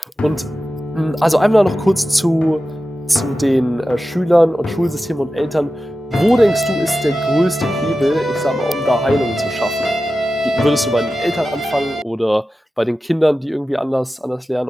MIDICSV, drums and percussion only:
0, 0, Header, 1, 2, 480
1, 0, Start_track
1, 0, Tempo, 495458
1, 173, Time_signature, 3, 2, 24, 8
1, 11645, End_track
2, 0, Start_track
2, 0, Title_t, "Frame drum"
2, 183, Note_on_c, 9, 64, 70
2, 280, Note_off_c, 9, 64, 0
2, 421, Note_on_c, 9, 64, 22
2, 518, Note_off_c, 9, 64, 0
2, 667, Note_on_c, 9, 64, 18
2, 764, Note_off_c, 9, 64, 0
2, 1143, Note_on_c, 9, 64, 18
2, 1240, Note_off_c, 9, 64, 0
2, 1618, Note_on_c, 9, 64, 63
2, 1715, Note_off_c, 9, 64, 0
2, 1861, Note_on_c, 9, 64, 20
2, 1958, Note_off_c, 9, 64, 0
2, 2105, Note_on_c, 9, 64, 20
2, 2202, Note_off_c, 9, 64, 0
2, 2338, Note_on_c, 9, 64, 48
2, 2435, Note_off_c, 9, 64, 0
2, 2583, Note_on_c, 9, 64, 17
2, 2680, Note_off_c, 9, 64, 0
2, 3057, Note_on_c, 9, 64, 67
2, 3154, Note_off_c, 9, 64, 0
2, 3548, Note_on_c, 9, 64, 19
2, 3645, Note_off_c, 9, 64, 0
2, 3781, Note_on_c, 9, 64, 48
2, 3878, Note_off_c, 9, 64, 0
2, 4025, Note_on_c, 9, 64, 15
2, 4122, Note_off_c, 9, 64, 0
2, 4497, Note_on_c, 9, 64, 57
2, 4594, Note_off_c, 9, 64, 0
2, 4991, Note_on_c, 9, 64, 20
2, 5088, Note_off_c, 9, 64, 0
2, 5218, Note_on_c, 9, 64, 46
2, 5315, Note_off_c, 9, 64, 0
2, 5460, Note_on_c, 9, 64, 17
2, 5557, Note_off_c, 9, 64, 0
2, 5712, Note_on_c, 9, 64, 21
2, 5809, Note_off_c, 9, 64, 0
2, 5944, Note_on_c, 9, 64, 74
2, 6041, Note_off_c, 9, 64, 0
2, 6662, Note_on_c, 9, 64, 48
2, 6759, Note_off_c, 9, 64, 0
2, 6898, Note_on_c, 9, 64, 18
2, 6995, Note_off_c, 9, 64, 0
2, 7136, Note_on_c, 9, 64, 23
2, 7233, Note_off_c, 9, 64, 0
2, 7376, Note_on_c, 9, 64, 69
2, 7473, Note_off_c, 9, 64, 0
2, 8095, Note_on_c, 9, 64, 57
2, 8191, Note_off_c, 9, 64, 0
2, 8333, Note_on_c, 9, 64, 20
2, 8430, Note_off_c, 9, 64, 0
2, 8573, Note_on_c, 9, 64, 22
2, 8670, Note_off_c, 9, 64, 0
2, 8802, Note_on_c, 9, 64, 79
2, 8899, Note_off_c, 9, 64, 0
2, 9523, Note_on_c, 9, 64, 60
2, 9620, Note_off_c, 9, 64, 0
2, 9772, Note_on_c, 9, 64, 21
2, 9869, Note_off_c, 9, 64, 0
2, 10014, Note_on_c, 9, 64, 26
2, 10111, Note_off_c, 9, 64, 0
2, 10251, Note_on_c, 9, 64, 81
2, 10348, Note_off_c, 9, 64, 0
2, 10489, Note_on_c, 9, 64, 25
2, 10586, Note_off_c, 9, 64, 0
2, 10969, Note_on_c, 9, 64, 55
2, 11066, Note_off_c, 9, 64, 0
2, 11448, Note_on_c, 9, 64, 22
2, 11545, Note_off_c, 9, 64, 0
2, 11645, End_track
0, 0, End_of_file